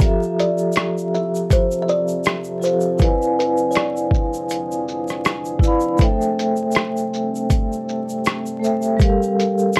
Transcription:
0.00 1.09 F3 medium
0.00 5.96 F3 medium
0.00 5.96 C4 medium
0.00 1.10 F4 medium
0.00 1.11 G4 medium
0.00 2.97 A4 medium
0.00 1.12 A4 medium
0.00 0.20 A#5 medium
0.00 kick loud
0.00 closed hi-hat medium
0.00 shaker medium
0.05 1.13 E5 loud
0.23 shaker soft
0.39 1.16 D5 medium
0.39 closed hi-hat medium
0.39 shaker soft
0.58 shaker medium
0.73 closed hi-hat medium
0.73 shaker medium
0.77 cross-stick loud
0.98 shaker soft
1.15 1.52 E5 medium
1.15 shaker soft
1.35 shaker medium
1.50 1.84 C5 medium
1.50 kick medium
1.50 closed hi-hat medium
1.50 shaker medium
1.72 shaker medium
1.82 1.88 E5 medium
1.89 2.59 D5 loud
1.89 shaker soft
2.08 shaker soft
2.24 cross-stick loud
2.24 closed hi-hat medium
2.24 shaker medium
2.44 shaker soft
2.60 2.90 F3 medium
2.60 2.91 F4 medium
2.60 2.92 G4 medium
2.60 3.02 C5 loud
2.60 shaker medium
2.65 2.93 A4 medium
2.65 2.93 F5 medium
2.65 shaker soft
2.81 shaker soft
2.97 5.96 D4 medium
2.97 4.09 E4 medium
2.97 5.97 G#4 medium
2.97 4.09 B4 medium
2.97 4.10 D5 medium
2.97 kick loud
2.97 shaker medium
3.02 3.38 B4 medium
3.02 4.11 F5 medium
3.02 4.12 G#5 medium
3.02 closed hi-hat medium
3.22 shaker soft
3.39 3.71 B4 medium
3.39 closed hi-hat medium
3.39 shaker soft
3.57 shaker soft
3.71 3.76 C#5 medium
3.71 shaker medium
3.75 4.83 D5 medium
3.75 cross-stick loud
3.75 closed hi-hat medium
3.97 shaker medium
4.11 kick medium
4.11 shaker soft
4.34 shaker medium
4.50 closed hi-hat medium
4.50 shaker medium
4.72 shaker medium
4.88 shaker soft
5.08 cross-stick soft
5.08 shaker soft
5.25 cross-stick loud
5.25 closed hi-hat medium
5.25 shaker medium
5.45 shaker medium
5.59 5.90 E4 loud
5.59 5.91 B4 medium
5.59 kick medium
5.59 shaker medium
5.63 5.92 D5 medium
5.63 5.93 F5 medium
5.63 shaker soft
5.67 5.94 B5 loud
5.80 shaker soft
5.97 8.96 G3 medium
5.97 7.09 A3 medium
5.97 8.96 C4 medium
5.97 7.09 A4 medium
5.97 8.96 A4 medium
5.97 7.10 C5 medium
5.97 kick loud
5.97 shaker medium
6.01 7.11 E5 medium
6.01 7.12 G5 loud
6.01 closed hi-hat medium
6.22 shaker soft
6.39 closed hi-hat medium
6.39 shaker medium
6.57 shaker soft
6.72 closed hi-hat medium
6.72 shaker medium
6.76 cross-stick loud
6.97 shaker soft
7.14 shaker soft
7.35 shaker medium
7.50 kick medium
7.50 closed hi-hat medium
7.50 shaker medium
7.73 shaker soft
7.89 shaker soft
8.09 shaker soft
8.25 cross-stick loud
8.25 closed hi-hat medium
8.25 shaker medium
8.46 shaker medium
8.59 8.90 A3 medium
8.59 8.91 A4 medium
8.59 8.91 C5 medium
8.64 8.92 E5 medium
8.64 8.93 G5 medium
8.64 shaker medium
8.64 shaker soft
8.82 shaker medium
8.97 9.79 F3 medium
8.97 9.79 G3 loud
8.97 9.79 A#3 medium
8.97 9.79 G4 medium
8.97 9.79 A4 medium
8.97 kick loud
8.97 shaker medium
9.01 9.79 A#4 medium
9.01 9.76 F5 loud
9.01 closed hi-hat medium
9.23 shaker soft
9.40 closed hi-hat soft
9.40 shaker soft
9.59 shaker soft
9.73 closed hi-hat medium
9.73 shaker medium

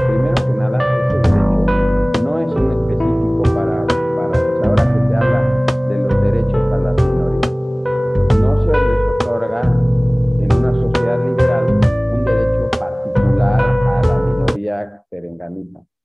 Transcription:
0.00 0.32 G1 medium
0.00 1.21 B2 medium
0.00 0.32 C3 soft
0.00 0.32 G3 soft
0.00 1.25 A4 medium
0.00 1.25 B4 medium
0.00 0.82 C5 medium
0.37 cajon slap loud
0.80 1.71 D5 loud
1.10 1.23 F#1 medium
1.24 2.02 G1 loud
1.24 2.53 E3 medium
1.24 2.53 A3 medium
1.24 2.53 B3 medium
1.24 cajon bass loud
1.68 2.47 B4 medium
2.14 cajon slap loud
2.52 2.56 A4 medium
2.56 3.85 A1 medium
2.56 2.97 G4 medium
3.00 3.46 E4 medium
3.44 3.90 G4 medium
3.44 cajon bass medium
3.89 4.34 B4 medium
3.89 cajon slap loud
4.33 4.78 C5 medium
4.33 cajon bass medium
4.64 4.76 G#1 medium
4.77 5.55 A1 medium
4.77 5.41 C3 medium
4.77 5.41 G3 medium
4.77 5.42 B3 medium
4.77 5.22 D5 medium
4.77 cajon bass loud
5.21 6.12 C5 loud
5.68 cajon slap loud
6.09 7.38 G1 medium
6.09 6.50 B4 medium
6.54 6.95 A4 medium
6.98 7.82 G4 medium
6.98 cajon bass medium
6.98 cajon slap soft
7.43 cajon slap loud
7.85 8.27 B4 medium
8.15 8.28 F#1 medium
8.30 9.08 G1 loud
8.30 8.48 A4 medium
8.30 cajon bass loud
8.69 8.74 A#4 medium
8.74 10.56 B4 loud
9.20 cajon slap loud
9.62 10.91 A1 medium
9.62 11.79 B2 medium
9.62 11.79 E3 medium
9.62 11.79 A3 soft
9.62 cajon slap soft
10.50 10.96 G4 medium
10.50 cajon bass medium
10.94 11.35 B4 medium
10.94 cajon slap loud
11.38 11.84 C5 loud
11.38 cajon bass medium
11.68 11.81 G#1 medium
11.82 12.60 A1 medium
11.82 12.02 D5 loud
11.82 cajon bass loud
12.27 13.11 C5 medium
12.27 cajon slap soft
12.73 cajon slap loud
13.15 14.44 G1 medium
13.15 14.56 B2 medium
13.15 14.56 C3 medium
13.15 14.56 G3 soft
13.15 13.58 B4 medium
13.15 cajon slap soft
13.58 14.00 B4 loud
13.58 cajon slap soft
14.03 14.56 A4 medium
14.03 cajon bass medium
14.03 cajon slap soft
14.48 cajon slap loud

